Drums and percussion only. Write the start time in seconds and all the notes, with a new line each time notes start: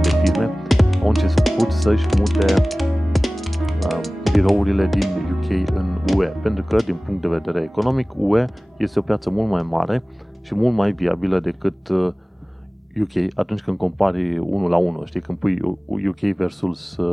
0.04 finger snap, closed hi-hat
0.06 finger snap
0.08 finger snap
0.09 finger snap
0.11 finger snap
0.27 closed hi-hat
0.35 finger snap
0.71 kick, snare
0.79 kick
0.93 finger snap
1.16 finger snap
1.38 kick, closed hi-hat
1.46 finger snap, snare
1.60 closed hi-hat
1.82 closed hi-hat
2.04 finger snap
2.10 finger snap, kick, closed hi-hat
2.17 finger snap
2.27 finger snap, closed hi-hat
2.31 finger snap
2.35 finger snap
2.42 finger snap
2.49 snare
2.57 finger snap, kick
2.65 finger snap
2.71 finger snap, closed hi-hat
2.80 finger snap
3.15 finger snap, kick, closed hi-hat
3.24 snare
3.38 closed hi-hat
3.44 finger snap, closed hi-hat
3.53 closed hi-hat
3.69 finger snap
3.82 closed hi-hat
3.91 finger snap
4.04 closed hi-hat
4.26 finger snap, kick, snare
4.35 kick
4.49 finger snap
4.93 kick
5.02 snare
5.68 kick
6.09 snare
6.13 kick
6.71 kick
6.79 snare
7.82 kick, snare
7.90 kick
8.49 kick
8.57 snare
9.24 kick
9.60 snare
9.68 kick
9.72 kick
9.75 kick
9.79 kick
9.82 kick
9.84 kick
9.86 kick
9.88 kick
9.90 kick
10.35 snare
11.38 kick, snare
11.39 kick
11.41 kick, snare
11.43 kick
11.44 kick, snare
11.46 kick
11.49 kick
11.53 kick, snare
11.56 kick
11.60 kick
11.62 kick
11.64 kick
11.66 kick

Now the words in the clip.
de firme au început să-și mute uh, birourile din UK în UE. Pentru că, din punct de vedere economic, UE este o piață mult mai mare și mult mai viabilă decât UK uh, atunci când compari unul la unul, știi, când pui UK versus